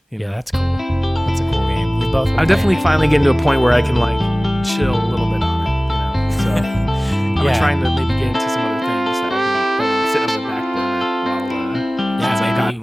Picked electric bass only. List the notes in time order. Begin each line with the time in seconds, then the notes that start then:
0.53 F1
0.90 F1
1.26 F1
1.51 C2
1.76 A1
2.25 G1
2.48 F1
2.85 F1
2.97 A1
3.21 E2
3.46 C2
3.70 D2
3.95 C2
4.20 A1
4.81 A1
4.93 A1
5.17 A1
5.42 E2
5.67 C2
6.15 G1
6.39 A1
6.75 A1
6.87 C2
7.11 G2
7.35 E2
7.60 F2
7.84 E2
8.08 G1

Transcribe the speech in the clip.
You yeah, know? that's cool. That's a cool game. We've both. I'm definitely it. finally getting to a point where I can like chill a little bit on it, you know. So I'm Yeah. trying to maybe get into some other things that I've been that I've been sitting on the back burner while uh Yeah, since maybe- I've gotten